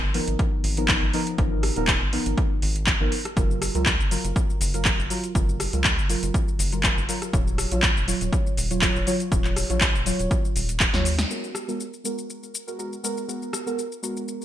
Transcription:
0.03 analog synth bass G#1
0.14 synth stab F3 B3 D#4 A#4, open hi-hat
0.28 analog synth bass G#1, closed hi-hat
0.39 kick, closed hi-hat
0.64 analog synth bass G#1, open hi-hat
0.77 synth stab F3 B3 D#4 A#4, closed hi-hat
0.88 synth stab F3 B3 D#4 A#4, kick, clap, closed hi-hat
1.02 analog synth bass G#1
1.13 synth stab F3 B3 D#4 A#4, open hi-hat
1.27 closed hi-hat
1.38 analog synth bass G#1, synth stab F3 B3 D#4 A#4, kick, closed hi-hat
1.63 cross-stick, open hi-hat
1.76 analog synth bass D#1, synth stab F3 B3 D#4 A#4, closed hi-hat
1.87 kick, clap, closed hi-hat
2.01 analog synth bass G#1
2.12 synth stab F3 B3 D#4 A#4, open hi-hat
2.26 analog synth bass G#1, closed hi-hat
2.38 kick, closed hi-hat
2.62 analog synth bass G#1, open hi-hat
2.76 closed hi-hat
2.87 kick, clap, closed hi-hat
3.00 analog synth bass G#1, synth stab F3 B3 D#4 A#4
3.12 open hi-hat
3.25 cross-stick, closed hi-hat
3.37 analog synth bass F#1, synth stab F#3 F4 A#4, kick, closed hi-hat, shaker
3.51 shaker
3.62 cross-stick, open hi-hat, shaker
3.75 analog synth bass C#2, synth stab F#3 F4 A#4, closed hi-hat, shaker
3.86 kick, clap, closed hi-hat, shaker
4.00 analog synth bass F#1, shaker
4.11 synth stab F#3 F4 A#4, open hi-hat, shaker
4.24 analog synth bass F#1, closed hi-hat, shaker
4.36 kick, closed hi-hat, shaker
4.50 shaker
4.61 analog synth bass F#1, open hi-hat, shaker
4.74 synth stab F#3 F4 A#4, closed hi-hat, shaker
4.85 synth stab F#3 F4 A#4, kick, clap, closed hi-hat, shaker
4.99 analog synth bass F#1, shaker
5.10 synth stab F#3 F4 A#4, open hi-hat, shaker
5.24 closed hi-hat, shaker
5.35 analog synth bass F#1, synth stab F#3 F4 A#4, kick, closed hi-hat, shaker
5.49 shaker
5.60 cross-stick, open hi-hat, shaker
5.73 analog synth bass C#2, synth stab F#3 F4 A#4, closed hi-hat, shaker
5.84 kick, clap, closed hi-hat, shaker
5.98 analog synth bass F#1, shaker
6.09 synth stab F#3 F4 A#4, open hi-hat, shaker
6.23 analog synth bass F#1, closed hi-hat, shaker
6.34 kick, closed hi-hat, shaker
6.48 shaker
6.59 analog synth bass F#1, open hi-hat, shaker
6.72 synth stab F#3 F4 A#4, closed hi-hat, shaker
6.83 synth stab F#3 F4 A#4, kick, clap, closed hi-hat, shaker
6.97 analog synth bass F#1, shaker
7.09 synth stab F#3 F4 A#4, open hi-hat, shaker
7.22 cross-stick, closed hi-hat, shaker
7.33 analog synth bass D#1, synth stab F#3 F4 C#5, kick, closed hi-hat, shaker
7.47 shaker
7.58 cross-stick, open hi-hat, shaker
7.71 analog synth bass A#1, synth stab F#3 F4 C#5, closed hi-hat, shaker
7.83 kick, clap, closed hi-hat, shaker
7.96 analog synth bass D#1, shaker
8.07 synth stab F#3 F4 C#5, open hi-hat, shaker
8.21 analog synth bass D#1, closed hi-hat, shaker
8.33 kick, closed hi-hat, shaker
8.47 shaker
8.57 analog synth bass D#1, open hi-hat, shaker
8.71 synth stab F#3 F4 C#5, closed hi-hat, shaker
8.82 synth stab F#3 F4 C#5, kick, clap, closed hi-hat, shaker
8.95 analog synth bass D#1, shaker
9.07 synth stab F#3 F4 C#5, open hi-hat, shaker
9.20 closed hi-hat, shaker
9.32 analog synth bass D#1, synth stab F#3 F4 C#5, kick, closed hi-hat, shaker
9.44 clap, shaker
9.56 cross-stick, open hi-hat, shaker
9.70 analog synth bass A#1, synth stab F#3 F4 C#5, closed hi-hat, shaker
9.81 kick, clap, closed hi-hat, shaker
9.95 analog synth bass D#1, shaker
10.06 synth stab F#3 F4 C#5, open hi-hat, shaker
10.19 analog synth bass D#1, closed hi-hat, shaker
10.31 kick, closed hi-hat, shaker
10.45 shaker
10.55 analog synth bass D#1, open hi-hat, shaker
10.69 closed hi-hat, shaker
10.80 kick, clap, closed hi-hat, shaker
10.94 analog synth bass D#2, synth stab F#3 F4 C#5, snare, shaker
11.05 open hi-hat, shaker
11.19 snare, closed hi-hat, shaker
11.30 synth stab G#3 B3 F#4 A#4, shaker
11.44 shaker
11.55 cross-stick, shaker
11.68 synth stab G#3 B3 F#4 A#4, shaker
11.80 shaker
11.94 shaker
12.04 synth stab G#3 B3 F#4 A#4, shaker
12.18 shaker
12.30 shaker
12.43 shaker
12.55 shaker
12.67 synth stab G#3 B3 F#4 A#4, shaker
12.79 synth stab G#3 B3 F#4 A#4, shaker
12.93 shaker
13.03 synth stab G#3 B3 F#4 A#4, shaker
13.18 shaker
13.28 synth stab G#3 B3 F#4 A#4, shaker
13.42 shaker
13.53 cross-stick, shaker
13.66 synth stab G#3 B3 F#4 A#4, shaker
13.79 shaker
13.92 shaker
14.02 synth stab G#3 B3 F#4 A#4, shaker
14.17 shaker
14.28 shaker

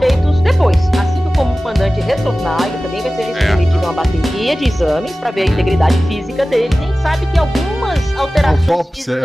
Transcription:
Already playing: tine electric piano E3 E4 G4 D5 E5 F#5 G5 B5
0.09 fingered electric bass E1, tine electric piano E3 D4 G4 A4 F#5, violin section F#4 F#5, kick, closed hi-hat
0.13 vibraphone D5
0.51 vibraphone F#5, closed hi-hat
0.74 kick, closed hi-hat
0.93 snare, closed hi-hat
1.15 closed hi-hat
1.34 vibraphone E5, kick, snare, closed hi-hat
1.57 closed hi-hat
1.76 fingered electric bass A1, kick, closed hi-hat
2.00 snare
2.16 fingered electric bass A1, tine electric piano E3 D4 F#4 A4 F#5, vibraphone C5, closed hi-hat
2.24 tine electric piano G4
2.39 closed hi-hat
2.58 vibraphone D5, snare, closed hi-hat
2.99 vibraphone E5, closed hi-hat
3.22 closed hi-hat
3.39 fingered electric bass E1, tine electric piano E3 D4 G4 A4 D5, kick, closed hi-hat
3.83 closed hi-hat
4.05 fingered electric bass F#1, kick, closed hi-hat
4.24 snare, closed hi-hat
4.65 kick, closed hi-hat
4.88 closed hi-hat
5.07 closed hi-hat
5.46 fingered electric bass A1, tine electric piano E3 D4 G4 A4 F#5, kick, closed hi-hat
5.70 fingered electric bass E2, closed hi-hat
5.90 snare, closed hi-hat
6.12 closed hi-hat
6.30 violin section C4 C5, open hi-hat
6.42 violin section D4 D5
6.52 violin section E4 E5, closed hi-hat
6.62 violin section F#4 F#5
6.69 fingered electric bass C2, tine electric piano C3 C4 A4 D#5, violin section G4 G5, kick, closed hi-hat
6.79 tine electric piano E5
7.14 closed hi-hat
7.35 kick, closed hi-hat
7.55 snare, closed hi-hat
7.96 kick, closed hi-hat
8.18 closed hi-hat
8.37 fingered electric bass E2, kick, closed hi-hat
8.59 snare, closed hi-hat

